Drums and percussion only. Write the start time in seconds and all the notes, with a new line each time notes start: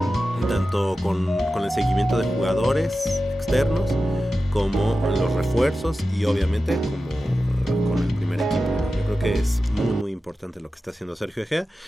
0.00 snare
0.14 hi-hat pedal, ride
0.42 kick, ride
0.97 hi-hat pedal, ride
1.39 ride
1.81 hi-hat pedal, ride
2.09 ride
2.23 ride
2.64 hi-hat pedal, ride
2.93 ride
3.07 ride
3.48 hi-hat pedal, ride
3.76 ride
3.90 ride
4.32 hi-hat pedal, ride
4.59 ride
4.73 ride
5.15 hi-hat pedal, ride
5.43 ride
5.57 snare, ride
5.85 kick
5.99 hi-hat pedal, ride
6.27 snare, ride
6.41 ride
6.70 snare
6.83 hi-hat pedal, ride
7.11 kick, ride
7.67 hi-hat pedal, ride
7.95 snare
8.09 ride
8.37 snare
8.51 snare, hi-hat pedal, ride
8.79 kick, ride
8.93 ride
9.35 hi-hat pedal, ride
9.64 ride
9.77 ride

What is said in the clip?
Tanto con, con el seguimiento de jugadores externos como los refuerzos y obviamente como eh, con el primer equipo, ¿no? Yo creo que es muy muy importante lo que está haciendo Sergio Egea